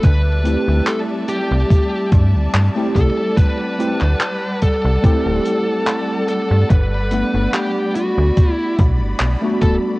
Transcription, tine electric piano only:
X:1
M:4/4
L:1/16
Q:"Swing 16ths" 1/4=72
K:Dmix
V:1 name="Tine electric piano"
z2 [A,CEG]8- [A,CEG]3 [A,CEG]3- | [A,CEG]2 [A,CEG] z4 z [A,CEG]8 | z2 [A,B,Df]8- [A,B,Df]3 [A,B,DF]3 |]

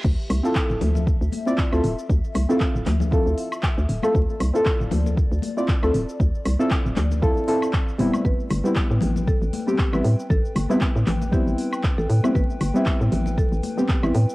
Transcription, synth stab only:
X:1
M:4/4
L:1/16
Q:"Swing 16ths" 1/4=117
K:Dm
V:1 name="Synth stab"
z3 [CEFA]8 [CEFd] z [CEFA] z2 | z3 [CEFA] z4 [CEFA]6- [CEFA] [CEFA] | z3 [CEFA]8 [CEFd] z [CEFA] z2 | z3 [CEFA] z4 [CEFA]2 [CEFA] z3 [G,=B,CE]2- |
[G,=B,CE]3 [G,B,CE]8 [G,B,CG] z [G,B,CE] z2 | z3 [G,=B,CE] z4 [G,B,CE]6- [G,B,CE] [G,B,CE] | z3 [G,=B,CE]8 [G,B,CG] z [G,B,CE] z2 |]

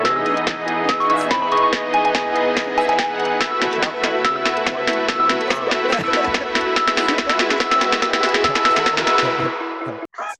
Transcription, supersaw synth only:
X:1
M:4/4
L:1/16
Q:"Swing 16ths" 1/4=143
K:E
V:1 name="Supersaw synth"
[E,B,]8- [E,B,]2 [E,B,DGe]4 [E,B,DGd]2 | [E,B,]8- [E,B,]2 [E,B,DGe]3 [E,B,DGf]3 | [A,EFe]8 [A,EFB]8 | [A,EFe]8 e8 |
[G,EB]4 [EF]4 F4 [G,EFBe]4 | [G,EB]2 [G,EFBe]2 [G,EFBe]2 [G,EFBe]2 z8 |]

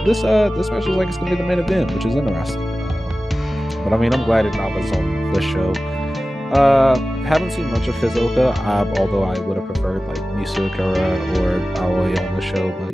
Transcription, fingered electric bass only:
X:1
M:4/4
L:1/8
Q:1/4=74
K:Dm
V:1 name="Fingered electric bass" clef=bass
A,,,4 A,,, A,,,3 | D,,3 A,,, D,,3 z | A,,,3 E,, A,,,3 z | G,,,3 D,, G,,,3 z |]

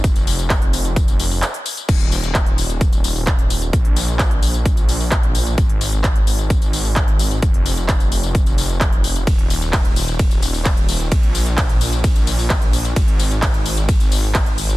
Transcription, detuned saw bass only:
X:1
M:4/4
L:1/8
Q:1/4=130
K:Bbdor
V:1 name="Detuned saw bass" clef=bass
F,,,6 z2 | E,,,8 | B,,,8 | A,,,8 |
F,,,8 | E,,,8 | B,,,8 | A,,,8 |]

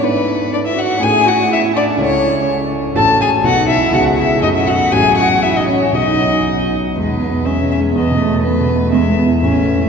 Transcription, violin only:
X:1
M:2/4
L:1/16
Q:1/4=122
K:A
V:1 name="Violin"
B4 d e f2 | g2 f2 e2 d2 | c4 z4 | [K:E] a2 g2 f2 e2 |
f2 e2 d e f2 | g2 f2 e d c2 | d6 z2 | B4 e2 e2 |
d4 B4 | e4 e4 |]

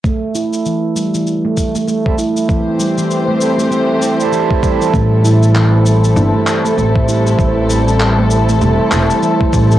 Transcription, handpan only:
X:1
M:4/4
L:1/16
Q:"Swing 16ths" 1/4=98
K:Am
V:1 name="Handpan"
A,2 E z E, z G, E,2 A,2 A, A,2 E z | E, z G, E,2 A,2 A, A,2 E z E, z G, E, | A,2 E z E, z G, E,2 A,2 A, A,2 E z | E, z G, E,2 A,2 A, A,2 E z E, z G, E, |]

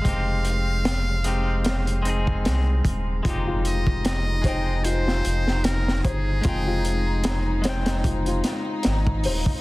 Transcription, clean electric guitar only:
X:1
M:4/4
L:1/8
Q:"Swing 16ths" 1/4=75
K:Fm
V:1 name="Clean electric guitar"
[A,CEG]3 [A,CEG]2 [A,CEA]3 | [A,CEG]3 [A,CEg]4- [A,CEg] | [A,CEg]3 [A,CEg]4- [A,CEg] |]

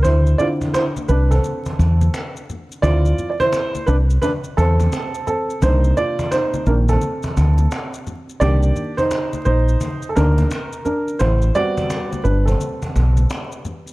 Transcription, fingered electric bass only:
X:1
M:4/4
L:1/8
Q:"Swing 16ths" 1/4=86
K:C
V:1 name="Fingered electric bass" clef=bass
D,, z2 C,, z E,, z2 | D,, z2 C,, z E,, z2 | C,, z2 _B,,, z D,, z2 | C,, z2 _B,,, z D,, z2 |
A,,, z2 G,,, z B,,, z2 |]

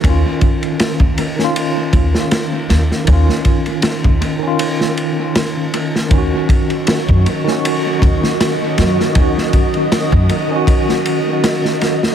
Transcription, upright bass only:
X:1
M:4/4
L:1/16
Q:"Swing 16ths" 1/4=79
K:Ebm
V:1 name="Upright bass" clef=bass
E,, z4 E,, z4 E,, z3 E,, z | E,, z4 E,, z8 z2 | E,, z4 G,, z4 E,, z3 G,, z | E,, z4 G,, z8 z2 |]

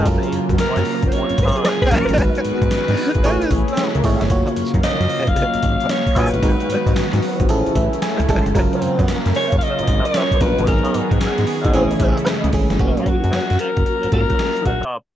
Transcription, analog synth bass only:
X:1
M:4/4
L:1/16
Q:"Swing 16ths" 1/4=113
K:F#
V:1 name="Analog synth bass" clef=bass
F,,, z F,, F,, z F,, z F,,, z G,,, G,,, z3 A,,, =A,,, | G,,, z G,, G,, G,, G,, z G,,, =A,,, A,,, A,,, z2 C,, G,,, =G,,, | F,,, z F,, F,, z F,, z F,,, z G,,, G,,, z3 A,,, =A,,, | G,,, z G,, G,, z G,, z G,,, =A,,, A,,, A,,, z2 C,, G,,, =G,,, |
F,,, z F,, F,, z F,, z F,,, z G,,, G,,, z3 A,,, =A,,, | G,,, z G,, G,, z G,, z G,,, =A,,, A,,, A,,, z2 C,, G,,, =G,,, | F,,, z F,, F,, z F,, z F,,, z G,,, G,,, z3 A,,, z |]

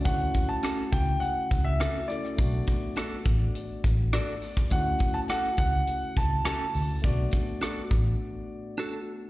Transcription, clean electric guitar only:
X:1
M:4/4
L:1/8
Q:1/4=103
K:D
V:1 name="Clean electric guitar"
z2 [CFA] z3 [CFA] z | z2 [DFA] z3 [DFA] z | z2 [CFA] z3 [CFA] z | z2 [DFA] z3 [DFA] z |]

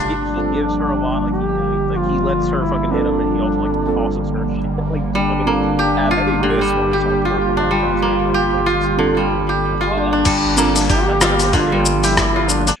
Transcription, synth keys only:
X:1
M:4/4
L:1/16
Q:"Swing 16ths" 1/4=94
K:Gm
V:1 name="Synth keys"
z2 [CFA] z12 z | z2 [CFA]6 [CFA] z6 z | z2 [CFA] z12 z | z8 [CFA] z6 z |
z2 [CFA] z12 z |]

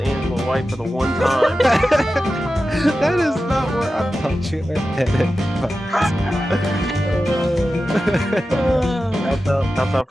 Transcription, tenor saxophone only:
X:1
M:4/4
L:1/16
Q:"Swing 16ths" 1/4=96
K:Gm
V:1 name="Tenor saxophone"
z6 F D E F G _A =A G F =E | E D C B, A, B, C D E C z6 | z16 | z16 |]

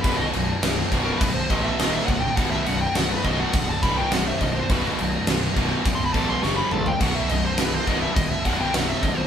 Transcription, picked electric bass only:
X:1
M:4/4
L:1/8
Q:1/4=104
K:B
V:1 name="Picked electric bass" clef=bass
B,,,, B,,,, B,,,, B,,,, B,,,, =A,,, D,,, =C,,, | B,,,, B,,,, B,,,, B,,,, D,,, B,,,, B,,,, B,,,, | B,,,, B,,,, B,,,, B,,,, B,,,, =A,,, F,,, A,,, | B,,,, B,,,, B,,,, B,,,, D,,, B,,,, B,,,, B,,,, |]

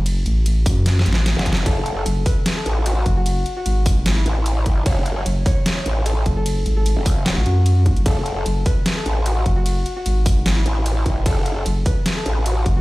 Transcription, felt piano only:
X:1
M:4/4
L:1/16
Q:"Swing 16ths" 1/4=150
K:F#m
V:1 name="Felt piano"
z16 | A3 A3 B3 A3 F3 F- | F2 z F3 z3 E6 z | c3 c3 c3 c3 A3 A- |
A2 z A3 z3 F6 z | A3 A3 B3 A3 F3 F- | F2 z F3 z3 E6 z | A3 A3 B3 A3 F3 F |]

